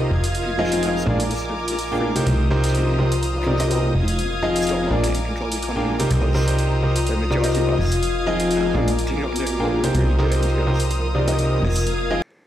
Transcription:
Already playing: F4 A#4 D#5
0.00 snare
0.11 F1 F5 D#6 G#6
0.24 closed hi-hat
0.35 closed hi-hat, shaker
0.59 F3 C4 D#4 F4 G#4 D#5
0.72 closed hi-hat
0.83 closed hi-hat
0.95 snare
1.07 A#1 A#2 D4 F4 G#4 A#4 D5 G#5 D6
1.20 closed hi-hat
1.31 closed hi-hat
1.68 closed hi-hat
1.79 closed hi-hat
1.92 A#2 D4 F4 G#4 A#4 G5, snare
2.16 C3 C4 D#4 G4 A#4 C5, closed hi-hat
2.27 C2 C5 A#5 D#6, closed hi-hat
2.51 C3 C4 D#4 G4 A#4 C5
2.60 D#5, closed hi-hat
2.75 closed hi-hat
2.99 C3 C4 D#4 G4 A#4 C5, snare
3.12 closed hi-hat
3.23 closed hi-hat
3.36 snare
3.47 C3 C4 D#4 G4 A#4 D5
3.60 C3 C4 D#4 G4 A#4 D#5, closed hi-hat
3.71 closed hi-hat
3.83 snare
3.95 F1 F4 F5 G#6
4.08 closed hi-hat
4.19 closed hi-hat, shaker
4.43 F3 C4 D#4 F4 G#4 D#5
4.56 closed hi-hat
4.67 closed hi-hat, shaker
4.79 snare
4.91 A#1 A#2 D4 F4 G#4 A#4 D5 G#5 D6
5.04 closed hi-hat
5.15 closed hi-hat
5.38 shaker
5.52 closed hi-hat
5.62 closed hi-hat, shaker
5.75 A#2 D4 F4 G#4 A#4 G5, snare
6.00 C3 C4 D#4 G4 A#4 C5, closed hi-hat
6.11 C2 C5 A#5 D#6, closed hi-hat
6.35 C3 C4 D#4 G4 A#4 C5
6.41 A#4
6.48 closed hi-hat
6.59 closed hi-hat
6.66 D#5
6.83 C3 C4 D#4 G4 A#4 C5
6.96 closed hi-hat
7.07 closed hi-hat, shaker
7.31 C3 C4 D#4 G4 A#4 D5
7.44 C3 C4 D#4 G4 A#4 D#5, closed hi-hat
7.55 closed hi-hat
7.67 snare
7.79 F1 F5 G#6, open hi-hat
7.92 closed hi-hat
8.03 closed hi-hat, shaker
8.27 F3 C4 D#4 F4 G#4 D#5
8.40 closed hi-hat
8.51 closed hi-hat, shaker
8.64 snare
8.75 A#1 A#2 D4 F4 G#4 A#4 D5 G#5 D6
8.88 closed hi-hat
8.99 closed hi-hat, shaker
9.22 shaker
9.36 closed hi-hat
9.46 closed hi-hat, shaker
9.60 A#2 D4 F4 G#4 A#4 G5, snare
9.84 C3 C4 D#4 G4 A#4 C5, closed hi-hat
9.95 C2 C5 A#5 D#6, closed hi-hat
10.16 C3 C4 D#4 G4 A#4 C5 D#5
10.32 closed hi-hat
10.43 closed hi-hat
10.67 C3 C4 D#4 G4 A#4 C5
10.80 closed hi-hat
10.90 closed hi-hat, shaker
11.15 C3 C4 D#4 G4 A#4 D5
11.28 C3 C4 D#4 G4 A#4 D#5, closed hi-hat
11.39 closed hi-hat, shaker
11.51 snare
11.63 F1 F5 G#6, open hi-hat
11.76 closed hi-hat
11.87 closed hi-hat, shaker
12.11 F3 C4 D#4 F4 G#4 D#5

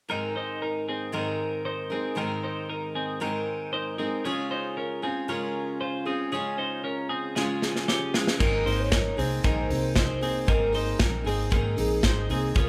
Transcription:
0.09 G#2 D#3 G#3 C4 D#4 A#4
0.36 D#4 C5
0.62 D#4 A#4
0.89 C4 G#4
1.12 G#2 D#3 G#3 C4 D#4 A#4
1.65 D#4 C5
1.90 G#3 C4 D#4 G#4 A#4
2.15 G#2 D#3 G#3 C4 D#4 A#4
2.44 D#4 C5
2.70 D#4 A#4
2.95 C4 G#4
3.20 G#2 D#3 G#3 C4 D#4 A#4
3.73 D#4 C5
3.98 G#3 C4 D#4 G#4 A#4
4.25 C#3 G#3 C#4 F4 G#4
4.51 D#4 C5
4.77 C#4 A#4
5.02 C4 C#4 F4 G#4
5.28 C#3 G#3 C#4 F4 G#4 A#4
5.81 F4 C5
6.05 C4 C#4 F4 G#4
6.32 C#3 G#3 C#4 F4 G#4
6.58 D#4 C5
6.84 C#4 A#4
7.09 C4 G#4
7.35 C#3 G#3 C#4 F4 G#4, snare
7.62 G#4, snare
7.76 snare
7.88 C#4 G4, snare
8.14 G#3 C#4 F4 G#4, snare
8.27 snare
8.39 G#1 G#2 D#3 A#3 C4 D#4 G#4 A#4, kick, crash
8.65 G#1 A#3 C4 D#4 G#4 C5, open hi-hat
8.79 C#5
8.91 A#3 C4 D#4 G#4 A#4, kick, snare, closed hi-hat
9.17 C2 A#3 C4 D#4 G#4 C5, open hi-hat
9.43 A#1 G#2 D#3 A#3 C4 D#4 G#4 A#4, kick, closed hi-hat
9.70 C2 A#3 C4 D#4 G#4, open hi-hat
9.95 A#3 C4 D#4 G#4 C5, kick, snare, closed hi-hat
10.21 A#3 C4 D#4 G#4, open hi-hat
10.47 G#1 G#2 D#3 A#3 C4 D#4 G#4 A#4, kick, closed hi-hat
10.73 A#3 C4 D#4 G#4 C5, open hi-hat
10.98 A#1 A#3 C4 D#4 G#4 A#4, kick, snare, closed hi-hat
11.24 G#1 A#3 C4 D#4 G#4, open hi-hat
11.50 G#2 D#3 A#3 C4 D#4 G#4 A#4, kick, closed hi-hat
11.77 A#1 A#3 C4 D#4 G#4, open hi-hat
12.02 G#1 A#3 C4 D#4 G#4 C5, kick, snare, closed hi-hat
12.29 C2 A#3 C4 D#4 G#4, open hi-hat
12.54 C#2 C#3 G#3 C#4 F4 G#4 A#4, kick, closed hi-hat

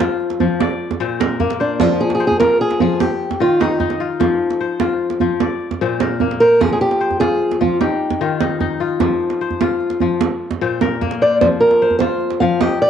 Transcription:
Already playing: F3 D#4 C5
0.00 F4, djembe slap, djembe tone
0.20 djembe slap
0.30 djembe slap
0.40 F3, djembe bass
0.60 D5, djembe slap, djembe tone
0.71 djembe slap
0.91 djembe slap, djembe bass
1.00 A#2 C5
1.20 A#4, djembe slap, djembe tone
1.30 djembe slap
1.40 A#3, djembe slap, djembe bass
1.50 djembe slap
1.60 D4 C5
1.80 F3 F4, djembe slap, djembe tone, djembe bass
2.00 G#4, djembe slap
2.10 djembe slap
2.15 G#4
2.20 C5
2.27 G#4, djembe slap, djembe bass
2.40 F4 A#4, djembe slap, djembe tone
2.60 G#4, djembe slap
2.71 djembe slap
2.80 F3 G#4, djembe bass
3.00 G4, djembe slap, djembe tone
3.11 djembe slap
3.31 djembe slap, djembe bass
3.40 D#3 F4
3.60 D#4, djembe slap, djembe tone
3.71 djembe slap
3.80 D#4, djembe slap, djembe bass
3.90 djembe slap
4.00 F4
4.20 F3, djembe slap, djembe tone, djembe bass
4.50 djembe slap
4.60 C5, djembe slap
4.80 F4, djembe slap, djembe tone
4.89 djembe slap
5.10 djembe slap
5.20 F3, djembe bass
5.40 D5, djembe slap, djembe tone
5.60 djembe slap
5.71 djembe slap, djembe bass
5.81 A#2 C5
6.00 A#4, djembe slap, djembe tone
6.20 A#3, djembe bass
6.31 djembe slap
6.40 A#4 C5
6.61 F3 G#4, djembe slap, djembe tone, djembe bass
6.72 G#4
6.81 G4, djembe slap
6.91 djembe slap
7.01 C5
7.11 djembe slap, djembe bass
7.20 F4 G#4, djembe slap, djembe tone
7.42 djembe slap
7.51 djembe slap
7.61 F3 F4, djembe bass
7.81 D#4 G4, djembe slap, djembe tone
7.91 djembe slap
8.10 djembe slap, djembe bass
8.21 D#3 F4
8.41 D#4, djembe slap, djembe tone
8.50 djembe slap
8.60 D#4, djembe slap, djembe bass
8.80 F4
9.00 F3, djembe slap, djembe tone, djembe bass
9.20 djembe slap
9.30 djembe slap
9.41 C5
9.51 djembe slap, djembe bass
9.61 F4, djembe slap, djembe tone
9.80 djembe slap
9.90 djembe slap
10.00 F3, djembe bass
10.21 djembe slap, djembe tone
10.31 djembe slap
10.51 djembe slap, djembe bass
10.61 A#2 C5
10.81 A#4, djembe slap, djembe tone
10.91 djembe slap
11.01 A#3, djembe slap, djembe bass
11.11 djembe slap
11.22 C5 D5
11.41 F3 C5, djembe slap, djembe tone, djembe bass
11.60 A#4, djembe slap
11.71 djembe slap
11.82 C5
11.91 djembe slap, djembe bass
11.99 F4 C5, djembe slap, djembe tone
12.20 djembe slap
12.30 djembe slap
12.40 F3 F5, djembe bass
12.60 G4 D#5, djembe slap, djembe tone
12.72 djembe slap
12.82 D5

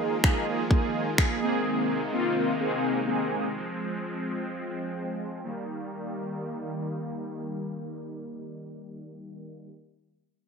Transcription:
Already playing: D#3 F3 G#3 A#3 D#4 F4 G#4
0.24 A#3 D#4 G#4, finger snap, kick
0.71 A#3 D#4 G#4, kick
1.18 A#3 D#4 G#4, finger snap, kick
1.42 C3 D#3 G#3 A#3 C4 D#4 G#4
2.12 A#3 C4 F4
2.60 A#3 C4 G#4
3.07 A#3 C4 G#4
3.54 F3 C4
5.43 D#3 G3 A#3

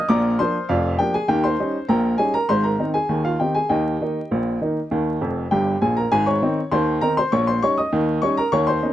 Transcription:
0.09 A#1 A#2 D5 A#5 D6
0.39 F3 A#3 D4 C5 C6
0.69 F1 F2 F4 D5 F5
0.99 F3 A#3 D4 G4 G5
1.14 G#4 G#5
1.28 D#2 D#3 G4 G5
1.44 C5 C6
1.59 G3 C#4 D#4
1.89 A#1 A#2 A#4 G5 A#5
2.18 G3 C#4 D#4 G#4 G#5
2.34 A#4 A#5
2.49 G#1 G#2 C5 C6
2.63 A#4 A#5
2.79 D#3 C4 D#4
2.94 G#4 G#5
3.09 D#2 D#3
3.25 F4 F5
3.40 D#3 C4 D#4 G4 G5
3.55 G#4 G#5
3.69 D#2 D#3 G4 D#5 G5
4.01 D#3 A#3 D#4
4.31 A#1 A#2
4.61 D#3 A#3 D#4
4.91 D#2 D#3
5.21 F1 F2
5.51 G1 G2 G4 G5
5.82 A#1 A#2 G#4 G#5
5.97 A#4 A#5
6.12 G#1 G#2 G#4 G#5
6.26 C#5 C#6
6.42 D#3 C4 D#4
6.72 D#2 D#3 C5 C6
7.01 D#3 C4 D#4 A#4 A#5
7.17 C5 C6
7.32 A#1 A#2 C#5 C#6
7.47 C5 C6
7.62 G3 C#4 D#4 C#5 C#6
7.78 D#5 D#6
7.92 D#2 D#3
8.22 G3 C#4 D#4 C#5 C#6
8.37 A#4 A#5
8.52 D#2 D#3 C#5 C#6
8.67 C5 C6
8.82 A#3 C#4 D#4

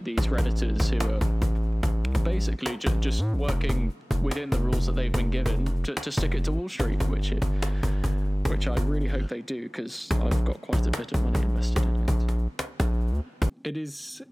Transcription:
0.18 A1, cajon bass
0.38 A1, cajon bass
0.59 cajon slap
0.80 A1, cajon bass
1.00 cajon slap
1.21 A1, cajon bass
1.42 A1, cajon bass
1.49 cajon slap
1.56 cajon slap
1.63 cajon slap
1.83 A1, cajon bass
2.04 C2, cajon slap
2.11 cajon slap
2.15 A1, cajon bass, cajon slap
2.25 cajon slap
2.31 cajon slap
2.38 cajon slap
2.45 cajon slap
2.66 cajon slap
2.73 cajon slap
2.80 cajon slap
2.86 A1, cajon bass, cajon slap
2.93 cajon slap
3.00 cajon slap
3.07 cajon slap
3.14 cajon slap
3.18 A2, cajon slap
3.28 cajon slap
3.33 A1, cajon slap
3.39 cajon slap
3.44 cajon slap
3.48 F1, cajon bass
3.69 F1, cajon bass
3.90 cajon slap
4.11 F1, cajon bass
4.31 cajon slap
4.52 F1, cajon bass
4.73 F1, cajon bass
4.80 cajon slap
4.86 cajon slap
4.93 cajon slap
5.14 F1, cajon bass
5.35 cajon slap
5.46 F1, cajon bass
5.56 cajon slap
5.66 cajon slap
5.76 cajon slap
5.97 cajon slap
6.17 F1, cajon bass, cajon slap
6.24 cajon slap
6.31 cajon slap
6.38 cajon slap
6.45 cajon slap
6.49 A1, cajon slap
6.52 cajon slap
6.80 G1, cajon bass
7.00 G1, cajon bass
7.21 cajon slap
7.42 G1, cajon bass
7.62 cajon slap
7.83 G1, cajon bass
8.04 G1, cajon bass
8.11 cajon slap
8.18 cajon slap
8.25 cajon slap
8.45 G1, cajon bass
8.66 A#1, cajon slap
8.73 cajon slap
8.77 G1, cajon bass, cajon slap
8.87 cajon slap
8.93 cajon slap
9.00 cajon slap
9.07 cajon slap
10.11 A#1, cajon bass
10.31 A#1, cajon bass
10.52 cajon slap
10.73 A#1, cajon bass
10.93 cajon slap
11.14 A#1, cajon bass
11.35 A#1, cajon bass
11.49 cajon slap
11.56 cajon slap
11.76 A#1, cajon bass
11.97 cajon slap
12.08 A#1, cajon bass
12.18 cajon slap
12.29 cajon slap
12.38 cajon slap
12.59 cajon slap
12.80 A#1, cajon bass, cajon slap
12.87 cajon slap
12.93 cajon slap
13.00 cajon slap
13.07 D2, cajon slap
13.11 cajon slap
13.14 cajon slap
13.42 A1, cajon bass

